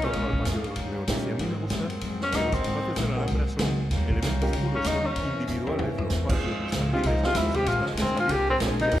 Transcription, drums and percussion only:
0.02 ride
0.13 kick, ride
0.33 kick
0.45 kick, snare, hi-hat pedal, ride
0.64 ride
0.76 kick, ride
1.07 kick, snare, hi-hat pedal, ride
1.39 kick, ride
1.70 kick, snare, hi-hat pedal, ride
1.90 ride
2.01 kick, ride
2.21 snare
2.32 kick, snare, hi-hat pedal, ride
2.52 kick, ride
2.64 kick, ride
2.96 kick, snare, hi-hat pedal, ride
3.27 kick, ride
3.59 kick, snare, hi-hat pedal, ride
3.91 kick, snare, ride
4.10 kick
4.22 snare, hi-hat pedal, ride
4.41 ride
4.53 kick, ride
4.84 kick, snare, hi-hat pedal, ride
5.16 kick, ride
5.47 floor tom, hi-hat pedal
5.67 floor tom
5.79 floor tom
5.98 floor tom
6.10 snare, hi-hat pedal
6.29 kick, crash
6.41 kick
6.72 kick, snare, hi-hat pedal, ride
7.03 kick, ride
7.23 snare
7.35 kick, snare, hi-hat pedal, ride
7.54 ride
7.66 kick, ride
7.86 snare
7.97 kick, snare, hi-hat pedal, ride
8.17 ride
8.29 kick, ride
8.60 kick, snare, hi-hat pedal, ride
8.79 ride
8.91 kick, ride

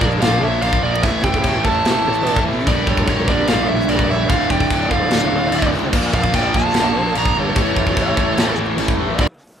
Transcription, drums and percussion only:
0.01 kick
0.22 snare, china
0.62 china
0.73 kick
1.03 kick, china
1.24 kick
1.34 kick
1.44 kick, china
1.65 kick
1.85 snare, china
2.27 china
2.36 kick
2.67 kick, china
2.87 kick
2.97 kick
3.07 kick, china
3.28 kick
3.48 snare, china
3.89 china
3.99 kick
4.29 kick, china
4.50 kick
4.60 kick
4.71 kick, china
4.91 kick
5.11 snare, china
5.52 china
5.62 kick
5.93 kick, crash, china
6.13 kick
6.24 kick
6.34 kick, china
6.54 kick
6.74 snare, china
7.15 china
7.25 kick
7.56 kick, china
7.76 kick
7.87 kick
7.97 kick, china
8.17 kick
8.38 snare, china
8.78 china
8.88 kick
9.18 kick, china

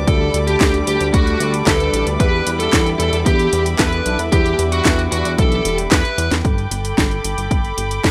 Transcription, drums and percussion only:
0.07 kick, closed hi-hat
0.34 closed hi-hat
0.48 closed hi-hat
0.61 kick, snare, clap, closed hi-hat
0.74 closed hi-hat
0.87 closed hi-hat
1.01 closed hi-hat
1.14 kick, closed hi-hat
1.27 closed hi-hat
1.40 closed hi-hat
1.54 closed hi-hat
1.67 kick, snare, clap, closed hi-hat
1.80 closed hi-hat
1.94 closed hi-hat
2.07 closed hi-hat
2.20 kick, closed hi-hat
2.47 closed hi-hat
2.60 closed hi-hat
2.73 kick, snare, clap, closed hi-hat
2.86 closed hi-hat
3.00 closed hi-hat
3.13 closed hi-hat
3.26 kick, closed hi-hat
3.39 closed hi-hat
3.53 closed hi-hat
3.66 closed hi-hat
3.79 kick, snare, clap, closed hi-hat
3.92 closed hi-hat
4.06 closed hi-hat
4.19 closed hi-hat
4.32 kick, closed hi-hat
4.46 closed hi-hat
4.59 closed hi-hat
4.72 closed hi-hat
4.85 kick, snare, clap, closed hi-hat
4.99 closed hi-hat
5.12 closed hi-hat
5.25 closed hi-hat
5.38 kick, closed hi-hat
5.52 closed hi-hat
5.65 closed hi-hat
5.78 closed hi-hat
5.92 kick, snare, clap, closed hi-hat
6.05 closed hi-hat
6.18 closed hi-hat
6.31 snare, closed hi-hat
6.45 kick, closed hi-hat
6.58 closed hi-hat
6.71 closed hi-hat
6.85 closed hi-hat
6.98 kick, snare, closed hi-hat
7.11 closed hi-hat
7.24 closed hi-hat
7.38 closed hi-hat
7.51 kick, closed hi-hat
7.64 closed hi-hat
7.78 closed hi-hat
7.91 closed hi-hat
8.04 kick, snare, closed hi-hat

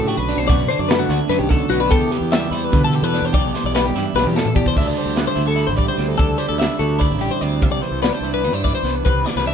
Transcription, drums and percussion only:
0.09 closed hi-hat
0.30 closed hi-hat
0.50 kick, closed hi-hat
0.70 closed hi-hat
0.90 snare, closed hi-hat
1.10 snare, closed hi-hat
1.31 closed hi-hat
1.51 kick, closed hi-hat
1.72 closed hi-hat
1.91 kick, closed hi-hat
2.12 closed hi-hat
2.32 snare, closed hi-hat
2.53 closed hi-hat
2.73 kick, closed hi-hat
2.93 closed hi-hat
3.14 snare, closed hi-hat
3.34 kick, closed hi-hat
3.55 snare, closed hi-hat
3.75 snare, closed hi-hat
3.96 snare, closed hi-hat
4.18 snare
4.27 high tom
4.38 snare
4.46 mid tom
4.56 kick
4.66 kick
4.76 kick, crash
4.95 closed hi-hat
5.16 snare, closed hi-hat
5.37 closed hi-hat
5.58 closed hi-hat
5.78 kick, closed hi-hat
5.99 snare, closed hi-hat
6.19 kick, closed hi-hat
6.40 closed hi-hat
6.61 snare, closed hi-hat
6.81 closed hi-hat
7.01 kick, closed hi-hat
7.22 closed hi-hat
7.42 closed hi-hat
7.62 kick, closed hi-hat
7.83 closed hi-hat
8.03 snare, closed hi-hat
8.24 closed hi-hat
8.44 closed hi-hat
8.64 kick, snare, closed hi-hat
8.86 snare, closed hi-hat
9.06 kick, closed hi-hat
9.27 snare
9.38 snare

